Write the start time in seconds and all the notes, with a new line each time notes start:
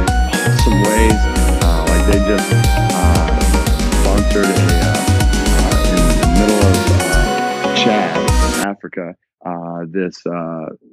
Already playing: riser
0.08 B1 B3 A#4 F#5, kick, snare, closed hi-hat
0.33 F#3 B3 D#4 A#4 G#5, muted clean electric guitar stroke, snare, open hi-hat
0.46 B2 A#3
0.59 B2 A#5, muted clean electric guitar stroke, kick, snare, closed hi-hat, tambourine
0.72 B2 C#4
0.84 F#3 B3 D#4 A#4, snare, open hi-hat
0.97 B1
1.10 B1 D#4 F#5, kick, snare, closed hi-hat
1.23 F#3 B3 D#4 A#4
1.36 A#1, muted clean electric guitar stroke, snare, open hi-hat
1.49 C#4
1.61 G#1 B3, kick, snare, closed hi-hat, tambourine
1.74 F#3 B3 D#4 A#4
1.87 A#1 G3 C#4 D#4 A#4 D#5, muted clean electric guitar stroke, snare, open hi-hat
2.00 C#4
2.13 D#4 D#5, kick, snare, closed hi-hat
2.25 G3 C#4 D#4 F4
2.38 G5, muted clean electric guitar stroke, snare, open hi-hat
2.51 A#2 A#3
2.64 A#2 G3 C#4 D#4 A#4, muted clean electric guitar stroke, kick, snare, closed hi-hat, tambourine
2.77 A#2 D#4
2.90 C#4, snare, open hi-hat
3.02 D#2
3.15 A#1 G3 C#4 D#4 A#4, kick, snare, closed hi-hat
3.28 A#3
3.41 A#1, muted clean electric guitar stroke, snare, open hi-hat
3.53 G3 C#4 D#4 A#4, snare
3.67 G1 A#3 G5, kick, snare, closed hi-hat, tambourine
3.79 snare
3.92 G#1 F#3 G#3 B3 D#4 F#4 G#4 B4 A#5, muted clean electric guitar stroke, snare, open hi-hat
4.05 B3, snare
4.18 G#3 D#5, kick, snare, closed hi-hat, shaker
4.31 snare, shaker
4.43 F#3 B3 D#4 G#4 F5, muted clean electric guitar stroke, snare, open hi-hat, shaker
4.56 G#2 A#3, snare, shaker
4.69 G#2 F#5, muted clean electric guitar stroke, kick, snare, closed hi-hat, tambourine, shaker
4.82 G#2 C#4, snare, shaker
4.95 F#3 B3 D#4 F#4, snare, open hi-hat, shaker
5.08 F#2, snare, shaker
5.20 G#1 D#4 F#5, kick, snare, closed hi-hat, shaker
5.33 F#3 B3 D#4 G#4, snare, shaker
5.46 G#1, muted clean electric guitar stroke, snare, open hi-hat, shaker
5.59 C#4, snare, shaker
5.72 F#1 B3 D#5, kick, snare, closed hi-hat, tambourine, shaker
5.84 F#3 B3 D#4 G#4, snare, shaker
5.97 F1 D#5, muted clean electric guitar stroke, snare, open hi-hat, shaker
6.10 D#4, snare, shaker
6.23 F#1 F#3 C#4 F4 F#4 A#4 F5, kick, snare, closed hi-hat, shaker
6.36 F#3 C#4 F4 A#4, snare, shaker
6.49 muted clean electric guitar stroke, snare, open hi-hat, shaker
6.61 F#2 C#4, snare, shaker
6.74 F#2 F#3 C#4 F4 A#4, muted clean electric guitar stroke, snare, closed hi-hat, tambourine, shaker
6.87 F#2 D#4, snare, shaker
7.00 C#4 F#5, open hi-hat, shaker
7.13 F#1, shaker
7.25 C#3 G#3 B3 C#4 F#4 B4
7.38 B3
7.51 muted clean electric guitar stroke
7.64 G#3 C#4 F#4 B4
7.77 A#3
8.03 muted clean electric guitar stroke
8.15 G#3 B3 C#4 F#4 B4
8.28 B1 B2 B3 D#4 A#4 D#5, kick, closed hi-hat, crash, downlifter, shaker
8.41 F#3 A#3 B3 D#4 A#4, shaker
8.54 muted clean electric guitar stroke, open hi-hat, shaker